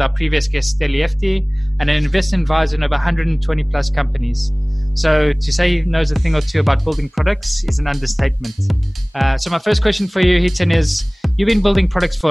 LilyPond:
<<
  \new Staff \with { instrumentName = "Sub bass" } { \clef bass \time 4/4 \key c \mixolydian \tempo 4 = 118 g,,1~ | g,,1~ | g,,1 | r8. g,8. f,,16 r8. d,,4.~ |
d,,8 r16 g,8. f,,16 r2 r16 | g,,8. g,8. f,,16 r8. d,,4. | }
  \new DrumStaff \with { instrumentName = "Drums" } \drummode { \time 4/4 r4 r4 r4 r4 | r4 r4 r4 r4 | r4 r4 r4 r4 | <cymc bd>8 hho8 bd16 hho16 hho8 bd8 hho8 bd8 hho8 |
bd8 hho8 bd16 hho16 hho8 bd8 hho8 bd8 hho8 | bd8 hho8 bd16 hho16 hho8 bd8 hho8 bd8 hho8 | }
>>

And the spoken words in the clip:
our previous guest, Steli Efti, and an investment advisor in over 120 plus companies. So to say he knows a thing or two about building products is an understatement. Uh, so my first question for you, Hiten, is you've been building products for